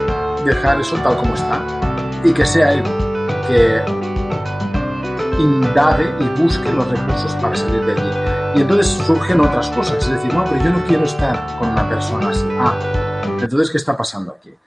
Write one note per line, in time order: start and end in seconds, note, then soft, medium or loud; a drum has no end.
0.00 0.67 D4 medium
0.00 0.48 A4 loud
0.07 0.34 D2 medium
0.07 2.98 D3 medium
0.07 0.36 C5 medium
0.07 kick medium
0.07 cross-stick medium
0.07 closed hi-hat soft
0.37 closed hi-hat medium
0.52 0.69 F#4 medium
0.52 0.66 D5 medium
0.52 kick medium
0.52 cross-stick medium
0.52 closed hi-hat medium
0.66 1.81 A3 medium
0.66 1.23 D4 medium
0.66 0.96 E4 medium
0.66 0.95 C5 medium
0.66 kick medium
0.66 closed hi-hat soft
0.95 1.09 D2 medium
0.95 2.09 F#4 medium
0.95 1.23 D5 medium
0.95 cross-stick medium
0.95 closed hi-hat medium
1.10 1.37 D2 medium
1.10 closed hi-hat soft
1.24 2.42 A2 medium
1.24 1.39 B3 medium
1.24 1.53 A4 medium
1.24 kick medium
1.24 closed hi-hat soft
1.39 1.83 D2 medium
1.39 1.53 D4 medium
1.53 2.38 D4 medium
1.53 1.82 B4 medium
1.53 cross-stick medium
1.53 closed hi-hat soft
1.68 closed hi-hat soft
1.82 2.34 C2 medium
1.82 2.38 A3 medium
1.82 2.11 A4 medium
1.82 kick medium
1.82 closed hi-hat soft
1.98 cross-stick medium
2.12 2.38 F#4 medium
2.12 closed hi-hat soft
2.27 closed hi-hat medium
2.41 2.80 G1 medium
2.41 3.56 G2 medium
2.41 2.70 D4 medium
2.41 2.69 F#4 medium
2.41 kick medium
2.41 cross-stick medium
2.41 closed hi-hat soft
2.70 2.85 B3 medium
2.70 2.88 F#4 medium
2.70 closed hi-hat soft
2.85 3.24 G2 medium
2.85 3.56 D4 soft
2.85 3.14 G4 medium
2.85 3.30 A4 medium
2.85 cross-stick medium
2.85 closed hi-hat soft
3.00 4.14 D3 medium
3.00 kick medium
3.00 closed hi-hat soft
3.15 3.29 B4 medium
3.28 3.81 G1 medium
3.28 3.42 E4 medium
3.28 3.56 G4 medium
3.28 3.42 B4 medium
3.28 cross-stick medium
3.28 closed hi-hat medium
3.42 4.75 F#4 medium
3.42 3.88 B4 medium
3.42 closed hi-hat soft
3.57 4.71 G2 medium
3.57 4.16 D4 soft
3.57 3.86 A4 medium
3.57 kick medium
3.57 closed hi-hat soft
3.86 4.27 G2 medium
3.86 4.72 B3 medium
3.86 4.01 G4 medium
3.86 cross-stick medium
3.86 closed hi-hat soft
4.01 4.43 F#4 medium
4.01 4.30 G4 medium
4.01 closed hi-hat soft
4.15 5.31 D3 medium
4.15 4.44 D4 medium
4.15 kick medium
4.15 closed hi-hat soft
4.30 4.58 G1 medium
4.30 4.45 A4 medium
4.30 cross-stick medium
4.45 4.77 D4 medium
4.45 4.74 B4 medium
4.45 closed hi-hat soft
4.60 4.74 G2 medium
4.60 closed hi-hat soft
4.74 5.14 C2 medium
4.74 5.92 C3 medium
4.74 5.06 D4 medium
4.74 5.03 C5 medium
4.74 kick medium
4.74 cross-stick medium
4.74 closed hi-hat soft
5.02 5.17 B3 medium
5.02 5.19 F#4 medium
5.02 5.32 B4 medium
5.02 closed hi-hat soft
5.17 5.58 C3 medium
5.17 5.61 D4 medium
5.17 5.60 A4 medium
5.17 cross-stick medium
5.17 closed hi-hat soft
5.32 6.50 G3 medium
5.32 5.61 C5 medium
5.32 kick medium
5.32 closed hi-hat soft
5.62 6.16 C2 medium
5.62 5.91 D4 medium
5.62 5.77 A4 medium
5.62 5.77 B4 medium
5.62 cross-stick medium
5.62 closed hi-hat soft
5.77 5.91 B4 medium
5.77 6.24 B4 medium
5.77 closed hi-hat soft
5.90 7.05 G2 medium
5.90 6.51 D4 medium
5.90 6.20 A4 medium
5.90 kick medium
5.90 closed hi-hat soft
6.21 6.61 C3 medium
6.21 7.07 C4 medium
6.21 6.49 G4 medium
6.21 6.38 G4 medium
6.21 cross-stick medium
6.21 closed hi-hat soft
6.36 6.80 F#4 medium
6.36 closed hi-hat soft
6.50 7.06 G3 medium
6.50 6.66 B3 medium
6.50 6.65 G4 medium
6.50 kick medium
6.50 closed hi-hat soft
6.66 6.92 C2 medium
6.66 6.79 D4 medium
6.66 6.94 A4 medium
6.66 cross-stick medium
6.80 6.95 B3 medium
6.80 closed hi-hat soft
6.95 7.08 C2 medium
6.95 7.08 G4 medium
6.95 muted steel-string acoustic guitar stroke medium
6.95 closed hi-hat soft
7.08 7.48 G1 medium
7.08 9.40 G2 medium
7.08 7.66 D3 medium
7.08 8.55 B3 soft
7.08 7.38 D4 medium
7.08 7.40 D4 medium
7.08 7.37 F#4 medium
7.08 kick medium
7.08 cross-stick medium
7.08 closed hi-hat soft
7.13 7.97 F#4 medium
7.39 8.26 D4 medium
7.39 7.57 F#4 medium
7.39 closed hi-hat soft
7.53 7.92 G2 medium
7.53 7.81 G4 medium
7.53 8.00 A4 medium
7.53 cross-stick medium
7.53 closed hi-hat soft
7.67 8.25 D3 medium
7.67 kick medium
7.67 closed hi-hat soft
7.82 7.95 B4 medium
7.96 8.49 G1 medium
7.96 11.18 F#4 medium
7.96 8.24 G4 medium
7.96 8.13 B4 loud
7.96 cross-stick medium
7.96 closed hi-hat soft
8.12 8.60 B4 loud
8.12 closed hi-hat soft
8.26 8.84 D3 medium
8.26 8.86 D4 medium
8.26 8.54 A4 medium
8.26 kick medium
8.26 closed hi-hat soft
8.56 8.95 G2 medium
8.56 9.40 B3 medium
8.56 8.76 G4 medium
8.56 cross-stick medium
8.56 closed hi-hat soft
8.70 8.98 G4 medium
8.70 closed hi-hat soft
8.74 9.16 F#4 medium
8.85 9.43 D3 medium
8.85 9.16 D4 medium
8.85 kick medium
8.85 closed hi-hat soft
8.98 9.25 G1 medium
8.98 9.14 A4 medium
8.98 cross-stick medium
9.14 9.75 D4 medium
9.14 9.42 B4 medium
9.14 closed hi-hat medium
9.28 9.42 C#2 medium
9.28 closed hi-hat soft
9.43 9.82 D2 medium
9.43 12.35 D3 medium
9.43 9.72 B4 medium
9.43 kick medium
9.43 cross-stick medium
9.43 closed hi-hat soft
9.49 9.74 D4 medium
9.72 10.30 D4 medium
9.72 10.00 A4 medium
9.72 closed hi-hat soft
9.76 9.89 F#4 loud
9.87 10.27 D3 medium
9.87 10.04 A4 medium
9.87 cross-stick medium
9.87 closed hi-hat soft
10.01 11.17 A3 medium
10.01 10.32 F#4 medium
10.01 10.30 B4 medium
10.01 kick medium
10.01 closed hi-hat soft
10.30 10.84 D2 medium
10.30 10.48 B3 medium
10.30 11.16 F#4 medium
10.30 10.45 A4 medium
10.30 cross-stick medium
10.30 closed hi-hat soft
10.46 10.61 D4 soft
10.46 10.60 B4 medium
10.46 closed hi-hat soft
10.60 11.78 A2 medium
10.60 10.76 B3 medium
10.60 10.88 A4 medium
10.60 kick medium
10.60 closed hi-hat soft
10.76 10.90 D4 soft
10.89 11.29 D3 medium
10.89 12.04 D4 medium
10.89 11.18 G4 medium
10.89 cross-stick medium
10.89 closed hi-hat soft
11.05 closed hi-hat soft
11.18 11.74 A3 medium
11.18 11.47 F#4 medium
11.18 11.33 G4 medium
11.18 kick medium
11.18 closed hi-hat soft
11.32 11.59 D2 medium
11.32 11.62 A4 medium
11.32 cross-stick medium
11.48 11.74 F#4 medium
11.48 closed hi-hat soft
11.62 11.76 D2 medium
11.62 11.77 G4 medium
11.62 closed hi-hat soft
11.76 12.17 G1 loud
11.76 12.93 G2 medium
11.76 12.11 D4 medium
11.76 12.05 F#4 medium
11.76 kick medium
11.76 cross-stick medium
11.76 closed hi-hat soft
12.05 12.22 B3 medium
12.05 closed hi-hat soft
12.09 12.27 F#4 medium
12.20 12.60 G2 medium
12.20 12.94 D4 soft
12.20 12.49 G4 medium
12.20 cross-stick medium
12.20 closed hi-hat soft
12.26 12.71 A4 medium
12.36 13.47 D3 medium
12.36 kick medium
12.36 closed hi-hat soft
12.50 12.65 B4 medium
12.64 13.16 G1 medium
12.64 12.80 E4 medium
12.64 12.93 G4 medium
12.64 cross-stick medium
12.64 closed hi-hat soft
12.69 12.83 B4 medium
12.80 13.47 F#4 soft
12.80 13.23 B4 medium
12.80 closed hi-hat soft
12.94 13.47 G2 medium
12.94 13.47 D4 medium
12.94 13.23 A4 medium
12.94 kick medium
12.94 closed hi-hat soft
13.23 13.47 G2 medium
13.23 13.47 B3 medium
13.23 cross-stick medium
13.23 closed hi-hat soft
13.27 13.40 G4 medium
13.38 13.47 F#4 medium
13.38 13.47 G4 medium
13.38 closed hi-hat soft